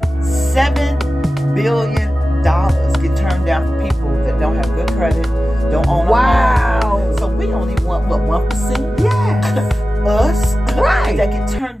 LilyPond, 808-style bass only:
\new Staff \with { instrumentName = "808-style bass" } { \clef bass \time 4/4 \key cis \minor \tempo 4 = 124 cis,2~ cis,8 cis4. | cis,4 cis,8 cis,2~ cis,8 | a,,2~ a,,8 a,,4. | a,,4 a,,8 a,,2~ a,,8 |
gis,,2~ gis,,8 gis,4. | gis,,4 gis,,8 gis,,2~ gis,,8 | }